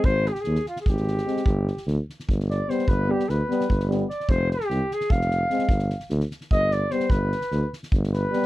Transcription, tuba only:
\new Staff \with { instrumentName = "Tuba" } { \clef bass \time 7/8 \tempo 4 = 149 aes,,4 ees,8 r8 aes,,4. | g,,4 d,8 r8 g,,4. | g,,4 d,8 r8 g,,4. | f,,4 c,8 r8 f,,4. |
g,,4 d,8 r8 g,,4. | g,,4 d,8 r8 g,,4. | }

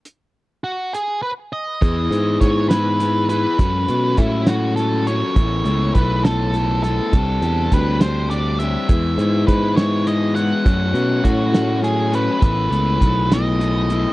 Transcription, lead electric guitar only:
\new Staff \with { instrumentName = "Lead electric guitar" } { \time 6/8 \key e \major \tempo 4. = 68 r4 fis'8 gis'8 b'8 dis''8~ | dis''4 cis''8 b'4 b'8~ | b'4 e'8 fis'8 a'8 cis''8~ | cis''4 b'8 a'4 a'8~ |
a'4 b'8 c''8 d''8 e''8~ | e''4 b'8 cis''8 dis''8 fis''8~ | fis''4 fis'4 gis'8 b'8~ | b'4. dis''4. | }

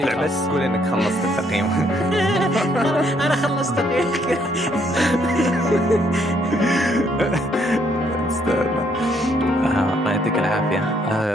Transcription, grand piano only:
<<
  \new Staff \with { instrumentName = "Grand piano" } { \time 4/4 \key fis \minor \tempo 4 = 64 <cis' fis' a'>4 <cis' fis' a'>4 <cis' fis' gis'>4 <cis' fis' a'>4 | <cis' d' eis' gis'>4 <cis' eis' gis'>4 <cis' eis' gis'>4 <cis' eis' gis'>4 | <bis fis' gis'>4 <bis fis' gis'>4 <bis fis' a' ais'>4 <bis fis' ais'>4 | }
  \new Staff \with { instrumentName = "Grand piano" } { \clef bass \time 4/4 \key fis \minor r1 | r1 | dis4. r2 r8 | }
>>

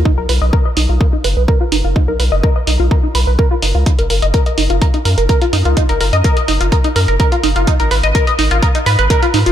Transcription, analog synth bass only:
\new Staff \with { instrumentName = "Analog synth bass" } { \clef bass \time 4/4 \key ges \major \tempo 4 = 126 r16 b,,16 b,,16 b,,16 r8 b,,16 b,,16 r8 fis,,16 b,,16 r8 fis,,16 fis,,16 | r16 b,,16 b,,16 fis,,16 r8 b,,16 b,,16 r8 b,,16 b,,16 r8 fis,,16 des,16 | r16 ges,,16 ges,,16 ges,,16 r8 ges,,16 ges,,16 r8 ges,16 ges,,16 r8 ges,16 des,16 | r16 ges,,16 ges,,16 ges,16 r8 ges,,16 ges,,16 r8 ges,16 ges,,16 r8 ges,,16 ges,,16 |
r16 aes,,16 aes,,16 aes,,16 r8 aes,,16 aes,,16 r8 aes,16 aes,,16 r8 aes,16 ges,,16 | }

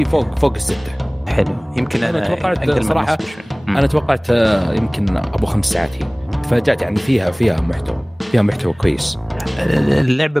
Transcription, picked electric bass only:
\new Staff \with { instrumentName = "Picked electric bass" } { \clef bass \time 4/4 \tempo 4 = 96 d,16 c,4.~ c,16 d8 d,8 r4 | c,16 c,8 r4 r16 d,8 r8 d,4 | d,16 c,4.~ c,16 d8 d,8 r4 | c,16 c,8 r4 r16 d,8 a,,8 c,8 d,8 | }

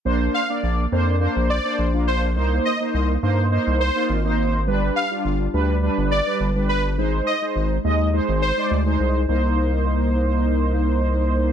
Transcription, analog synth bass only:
\new Staff \with { instrumentName = "Analog synth bass" } { \clef bass \time 4/4 \key c \minor \tempo 4 = 104 bes,,8 r8 bes,,8 f,8. bes,,8 r16 bes,,4 | c,8 r8 c,8 g,8. c,8 r16 aes,,4 | g,,8 r8 g,,8 d,8. g,,8 r16 g,,4 | aes,,8 r8 aes,,8 ees,8. aes,,8 r16 d,8 c,8 |
c,1 | }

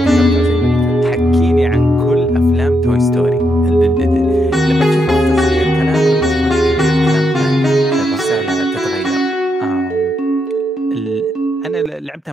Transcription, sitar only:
\new Staff \with { instrumentName = "Sitar" } { \time 7/4 \key fis \minor \tempo 4 = 106 d'2. r1 | r4 fis'8 gis'8 gis'8 fis'4 dis'8 fis'8 eis'8 fis'8 fis'8 eis'8 dis'8 | e'8 fis'8 fis'8 e'8 fis'4. r2. r8 | }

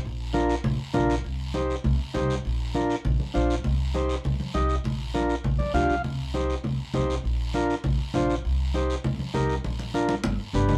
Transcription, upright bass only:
\new Staff \with { instrumentName = "Upright bass" } { \clef bass \time 4/4 \key c \minor \tempo 4 = 200 bes,,2 bes,,8 r8 bes,,4 | c,2 c,8 r8 c,4 | bes,,2 bes,,8 r8 bes,,4 | c,2 c,8 r8 c,4 |
bes,,2 bes,,8 f,8 d,8 c,8 | c,2 c,8 r8 c,4 | bes,,2 bes,,8 r8 bes,,4 | c,2 c,8 r8 c,4 |
bes,,2 g,,8 r8 g,,4 | }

